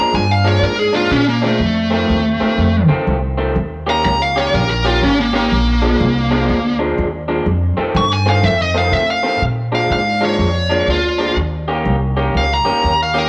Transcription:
Already playing: clean electric guitar A#2 F3 G#3 D4, lead electric guitar A#5
0.13 upright bass G2, lead electric guitar G#5
0.31 lead electric guitar F5
0.44 clean electric guitar A#2 F3 G#3 D4, lead electric guitar C#5
0.62 upright bass G#2, lead electric guitar A#4
0.79 lead electric guitar G#4
0.93 clean electric guitar A#2 F3 G#3 D4, lead electric guitar F4
1.11 upright bass A#2, lead electric guitar C#4
1.29 lead electric guitar A#3
1.42 clean electric guitar A#2 F3 G#3 D4
1.46 lead electric guitar A3
1.60 upright bass F2
1.90 clean electric guitar F2 D#3 A3 C4
2.09 upright bass D#2
2.40 clean electric guitar F2 D#3 A3 C4, muted upright bass stroke
2.58 upright bass F2
2.89 clean electric guitar F2 D#3 A3 C4, muted upright bass stroke
3.07 upright bass C2
3.38 clean electric guitar F2 D#3 A3 C4
3.56 upright bass D#2
3.87 clean electric guitar D#3 A#3 C#4 G4, lead electric guitar A#5
4.05 upright bass C#2, lead electric guitar A#5
4.22 lead electric guitar F5
4.36 clean electric guitar D#3 A#3 C#4 G4, lead electric guitar C#5
4.53 upright bass A#1, lead electric guitar A#4
4.70 lead electric guitar A#4
4.85 clean electric guitar D#3 A#3 C#4 G4, lead electric guitar F4
5.02 upright bass G#1, lead electric guitar C#4
5.20 lead electric guitar A#3
5.33 clean electric guitar D#3 A#3 C#4 G4, lead electric guitar A#3
5.52 upright bass A#1
5.82 clean electric guitar A#2 F3 G#3 D4
6.00 upright bass C2
6.31 clean electric guitar A#2 F3 G#3 D4
6.49 upright bass D2
6.79 clean electric guitar A#2 F3 G#3 D4
6.98 upright bass D#2
7.28 clean electric guitar A#2 F3 G#3 D4
7.46 upright bass F2
7.77 clean electric guitar F2 D#3 A3 C4, muted upright bass stroke
7.95 upright bass G2, lead electric guitar C#6
8.13 lead electric guitar G#5
8.26 clean electric guitar F2 D#3 A3 C4, lead electric guitar F5
8.43 upright bass F2, lead electric guitar E5
8.62 lead electric guitar D#5
8.74 clean electric guitar F2 D#3 A3 C4, lead electric guitar F5
8.92 upright bass A2, lead electric guitar E5
9.10 lead electric guitar F5
9.23 clean electric guitar F2 D#3 A3 C4
9.41 upright bass A#2
9.72 clean electric guitar A#2 F3 G#3 D4, lead electric guitar F5
9.90 upright bass G#2, lead electric guitar F5
10.21 clean electric guitar A#2 F3 G#3 D4, lead electric guitar C#5
10.39 upright bass F2
10.70 clean electric guitar A#2 F3 G#3 D4
10.87 upright bass D2, lead electric guitar F4
11.18 clean electric guitar A#2 F3 G#3 D4
11.36 upright bass D#2
11.68 clean electric guitar D#3 A#3 C#4 G4
11.85 upright bass C2
12.17 clean electric guitar D#3 A#3 C#4 G4
12.34 upright bass C#2, lead electric guitar F5
12.54 lead electric guitar A#5
12.65 clean electric guitar D#3 A#3 C#4 G4, muted upright bass stroke
12.84 upright bass D#2
13.03 lead electric guitar F5
13.14 clean electric guitar D#3 A#3 C#4 G4
13.19 lead electric guitar A#4

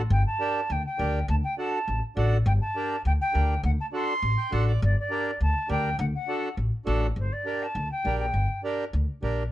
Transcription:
0.10 upright bass G1, flute G5
0.26 flute A5
0.40 accordion D4 G4 A#4
0.70 upright bass D2, flute G5
0.85 flute G5
0.99 upright bass D2, accordion D4 G4 A#4
1.28 upright bass D2, flute A5
1.43 flute G5
1.58 accordion D4 F#4 A4, flute A5
1.88 upright bass A1
2.16 upright bass A1, accordion D4 F#4 A4
2.46 upright bass G1, flute G5
2.61 flute A5
2.76 accordion D4 G4 A#4
3.05 upright bass D2, flute G5
3.21 flute G5
3.33 upright bass D2, accordion D4 G4 A#4
3.63 upright bass D2, flute F#5
3.80 flute A5
3.93 accordion D4 F#4 A4, flute C6
4.22 upright bass A1
4.38 accordion G5
4.51 upright bass A1, accordion D4 F#4 A4 F#5
4.68 accordion D5
4.82 upright bass G1, flute D5
4.99 flute D5
5.10 accordion D4 G4 A#4
5.41 upright bass D2, flute A5
5.69 upright bass D2, accordion D4 G4 A#4, flute G5
5.99 upright bass D2, flute F#5
6.14 flute F#5
6.28 accordion D4 F#4 A4
6.57 upright bass A1
6.86 upright bass A1, accordion D4 F#4 A4
7.16 upright bass G1, flute C5
7.32 flute D5
7.45 accordion D4 G4 A#4
7.62 flute A5
7.75 upright bass D2
7.91 flute G5
8.05 upright bass A#1, accordion D4 G4 A#4
8.19 flute G5
8.34 upright bass G1
8.63 accordion D4 G4 A#4
8.93 upright bass D2
9.23 upright bass A#1, accordion D4 G4 A#4

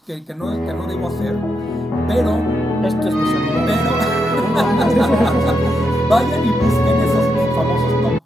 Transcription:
0.40 cello section E2, grand piano E2, viola section E3 G#4
0.61 viola section G#3
0.67 grand piano E4
0.81 viola section B3
0.94 grand piano B2
1.01 viola section G#3
1.18 viola section E3, grand piano G#3
1.38 viola section G#3
1.43 grand piano E4
1.56 viola section B3
1.68 grand piano B2
1.74 viola section G#3
1.92 grand piano E2, cello section E2, viola section D#3 A4
2.11 viola section F#3
2.18 grand piano D#4
2.30 viola section A3
2.46 grand piano B2, viola section B3
2.69 viola section A3, grand piano A3
2.90 viola section F#3
2.99 grand piano D#4
3.12 viola section D#3, cello section D#3, violin section D#5, cor anglais D#5
3.25 grand piano B2
3.34 viola section F#3
3.53 tuba E1, grand piano E2, double bass section E2, cello section E3, viola section B3 G#4, violin section E5, cor anglais E5
3.81 grand piano B4
4.07 grand piano A4
4.32 cello section B2, viola section G#3, grand piano B4, violin section B4, cor anglais B4
4.59 grand piano B2
4.84 grand piano E4
5.08 grand piano B2, cello section C#3, viola section G#3 B4, violin section C#5, cor anglais C#5
5.36 grand piano B4
5.47 viola section B4
5.61 grand piano A4
5.83 cello section B2, viola section B3, violin section B4, cor anglais B4, grand piano B4
6.10 grand piano B2
6.36 grand piano E4
6.60 tuba E1, grand piano E2, timpani E2, double bass section E2, cello section C#3, viola section A3 A4, cor anglais C#5, violin section C#5
6.86 grand piano C#5
7.11 grand piano B4
7.34 cello section B2, viola section G#4, cor anglais B4, violin section B4, grand piano C#5
7.61 grand piano E3
7.86 grand piano G#4
8.09 cello section A2, grand piano E3, viola section F#4, violin section A4, cor anglais A4

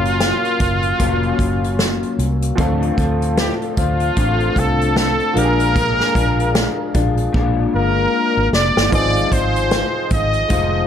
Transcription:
Already playing: fingered electric bass F#1, clean electric guitar F#3 A#3 C#4 F4, upright piano F#3 C#4 F4 A#4, trumpet F4
0.05 closed hi-hat
0.20 snare, closed hi-hat
0.45 closed hi-hat
0.60 fingered electric bass F#1, kick, closed hi-hat
0.83 closed hi-hat
0.99 fingered electric bass F1, clean electric guitar F#3 A#3 C#4, kick, closed hi-hat
1.03 clean electric guitar F4
1.23 closed hi-hat
1.39 fingered electric bass F#1, kick, closed hi-hat
1.64 closed hi-hat
1.79 snare, closed hi-hat
2.03 closed hi-hat
2.19 fingered electric bass C2, closed hi-hat
2.42 closed hi-hat
2.56 fingered electric bass D2, clean electric guitar D3 A3 C4, upright piano F3 C4 D4, kick, closed hi-hat
2.60 clean electric guitar F4, upright piano A4
2.82 closed hi-hat
2.97 fingered electric bass D2, clean electric guitar A3 C4 F4, kick, closed hi-hat
3.22 closed hi-hat
3.37 trumpet G4, snare, closed hi-hat
3.62 closed hi-hat
3.77 fingered electric bass D2, clean electric guitar A3 C4 F4, trumpet F4, kick, closed hi-hat
4.00 closed hi-hat
4.16 fingered electric bass A1, clean electric guitar D3 A3 C4 F4, kick, closed hi-hat
4.40 closed hi-hat
4.56 fingered electric bass C2, trumpet A4, kick, closed hi-hat
4.81 closed hi-hat
4.96 trumpet A4, snare, closed hi-hat
5.20 closed hi-hat
5.33 fingered electric bass A#1, clean electric guitar A#2 G#3 D4 F4, upright piano F3 A#3 D4, closed hi-hat
5.38 upright piano G4, trumpet A#4
5.45 upright piano G#4
5.60 closed hi-hat
5.76 kick, closed hi-hat
6.00 snare
6.15 fingered electric bass A#1, clean electric guitar G#3 D4 F4, kick, closed hi-hat
6.40 closed hi-hat
6.55 snare, closed hi-hat
6.94 fingered electric bass A#1, clean electric guitar G#3 D4 F4, kick, closed hi-hat
7.17 closed hi-hat
7.33 fingered electric bass A#1, clean electric guitar A#2 G#3 D4, kick
7.37 clean electric guitar F4
7.74 fingered electric bass G1, trumpet A#4
8.37 fingered electric bass G#1
8.53 fingered electric bass F1, trumpet D5, snare
8.77 fingered electric bass G1, snare
8.90 fingered electric bass G#1, upright piano F3 B3 D#4, clean electric guitar G#3 D#4 F4 C5, kick, closed hi-hat
8.94 upright piano C4 G#4, trumpet D5
9.16 closed hi-hat
9.31 fingered electric bass G#1, clean electric guitar D#4 F4 C5, trumpet C5, kick, closed hi-hat
9.56 closed hi-hat
9.71 snare, closed hi-hat
10.10 fingered electric bass G#1, trumpet D#5, kick, closed hi-hat
10.33 closed hi-hat
10.49 fingered electric bass F1, clean electric guitar G#3 D#4 F4, kick, closed hi-hat
10.53 clean electric guitar C5

